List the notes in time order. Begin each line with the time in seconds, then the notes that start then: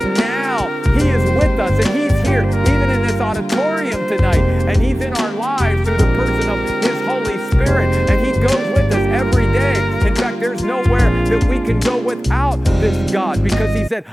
Already playing: D3 G#3 C4 D4 F4 G4 A#4
0.00 muted fingered electric bass stroke, maracas
0.15 finger snap, snare, clap, closed hi-hat, maracas
0.43 maracas
0.58 muted fingered electric bass stroke, closed hi-hat, maracas
0.84 C2, kick, maracas
0.99 F1 D#3 G#3 A#3 C4 D#4 G4 C5, closed hi-hat, maracas
1.26 maracas
1.41 muted fingered electric bass stroke, kick, closed hi-hat
1.67 G1, maracas
1.82 D5, finger snap, snare, closed hi-hat, maracas
1.86 clap
2.09 G#1, kick, maracas
2.23 G1 D3 G3 A#3 D4 F4 G4, closed hi-hat, maracas
2.28 G4
2.44 C5
2.52 A#4, maracas
2.66 G1, kick, closed hi-hat, maracas
2.93 maracas
3.09 closed hi-hat
3.34 muted fingered electric bass stroke, maracas
3.49 A#4, finger snap, snare, clap, closed hi-hat, maracas
3.77 maracas
3.92 C5, muted fingered electric bass stroke, closed hi-hat, maracas
4.18 G1, kick, maracas
4.31 F1 D#3 G3 G#3 A#3 C4 D#4 G4, kick, closed hi-hat, maracas
4.36 G#3 G4
4.60 maracas
4.74 kick, closed hi-hat
5.01 maracas
5.15 finger snap, snare, closed hi-hat, maracas
5.19 clap
5.42 maracas
5.58 F1 G4, closed hi-hat, maracas
5.85 A#4, maracas
5.98 A#1 D3 G#3 C4 D4 F4, kick, closed hi-hat, maracas
6.03 G4
6.26 maracas
6.42 closed hi-hat
6.67 muted fingered electric bass stroke, maracas
6.82 finger snap, snare, clap, closed hi-hat, maracas
7.10 maracas
7.25 muted fingered electric bass stroke, closed hi-hat, maracas
7.50 C2, kick, maracas
7.66 F1 D#3 G#3 A#3 C4 D#4 G4 C5, closed hi-hat, maracas
7.93 maracas
8.07 muted fingered electric bass stroke, kick, closed hi-hat
8.33 G1, maracas
8.48 D5, finger snap, snare, closed hi-hat, maracas
8.52 clap
8.75 G#1, kick, maracas
8.90 G1 D3 G3 A#3 D4 F4 G4, closed hi-hat, maracas
8.95 G4
9.18 A#4, maracas
9.32 G1 A#4, kick, closed hi-hat, maracas
9.60 maracas
9.75 closed hi-hat
10.00 muted fingered electric bass stroke, kick, maracas
10.16 finger snap, snare, clap, closed hi-hat, maracas
10.43 maracas
10.58 F4, muted fingered electric bass stroke, closed hi-hat, maracas
10.84 G1, kick, maracas
10.98 A#1 C3 G#3 A#3 C4 D4 F4, kick, closed hi-hat, maracas
11.03 G#4
11.25 maracas
11.41 kick, closed hi-hat
11.67 A#1, maracas
11.81 finger snap, snare, closed hi-hat, maracas
11.86 clap
12.08 maracas
12.24 C2, closed hi-hat, maracas
12.51 maracas
12.65 F1 G#3 C4 D#4 F4, kick, closed hi-hat, crash, maracas
12.70 G3
12.93 maracas
13.08 closed hi-hat, maracas
13.34 G#1, closed hi-hat, maracas
13.49 G#1 D#5, finger snap, snare, clap, closed hi-hat, maracas
13.76 maracas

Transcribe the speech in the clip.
now, He is with us and He's here even in this auditorium tonight. And He's in our lives through the person of His Holy Spirit. And He goes with us every day. In fact, there's nowhere that we can go without this God because He said,